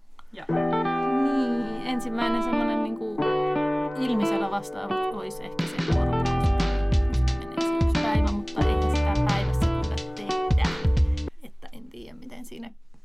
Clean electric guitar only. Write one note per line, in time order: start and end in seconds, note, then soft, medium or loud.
0.73 0.85 A4 medium
0.85 2.16 G4 medium
2.21 2.52 E4 medium
2.53 2.84 D4 medium
3.22 3.52 F#4 medium
3.56 3.86 D4 medium
4.23 4.40 E4 medium
4.91 5.08 F#4 medium
6.13 6.25 A4 medium
6.25 7.56 G4 medium
7.58 7.89 E4 medium
7.96 8.25 D4 medium
8.61 8.92 F#4 loud
8.94 9.25 D4 medium
9.62 9.80 E4 medium
10.29 10.47 F#4 medium